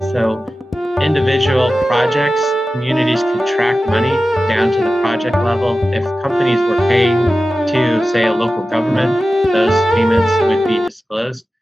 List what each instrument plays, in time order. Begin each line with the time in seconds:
Already playing: sarangi G4
0.24 tabla na
0.48 tabla te
0.61 tabla te
0.73 sarangi F4, tabla ke
0.85 tabla te
0.97 sarangi G4, tabla na, tabla ge
1.21 tabla ge
1.45 sarangi A4, tabla tin, tabla ge
1.51 sarangi G4
1.58 sarangi A4
1.69 sarangi C5, tabla na
1.82 tabla ke
1.94 sarangi A#4, tabla na
2.07 sarangi A4
2.43 tabla na
2.67 tabla na
2.90 sarangi D#4, tabla tin
3.14 sarangi F4, tabla na
3.39 sarangi G4, tabla na
3.85 sarangi A4, tabla na, tabla ge
4.10 sarangi A#4
4.33 sarangi A4, tabla na, tabla ge
4.58 sarangi G4
4.62 tabla te
4.82 sarangi F4, tabla na
5.06 sarangi D#4
5.30 sarangi G4, tabla na, tabla ge
5.82 tabla tin, tabla ge
6.06 tabla na
6.30 sarangi F4, tabla na
6.78 sarangi G4, tabla na, tabla ge
7.05 sarangi F4
7.27 sarangi D#4, tabla tin, tabla ge
7.51 sarangi D4, tabla na
7.75 sarangi D#4, tabla na
8.01 sarangi F4
8.24 tabla na
8.48 tabla na
8.71 sarangi D#4, tabla tin
8.96 sarangi F4, tabla na
9.21 sarangi G4, tabla te
9.33 tabla te
9.44 tabla ke
9.53 sarangi F4, tabla te
9.67 sarangi A4, tabla na, tabla ge
9.91 sarangi A#4, tabla ge
10.15 sarangi A4, tabla tin, tabla ge
10.40 sarangi G4, tabla na
10.59 sarangi G4
10.65 sarangi F4, tabla te
10.78 tabla te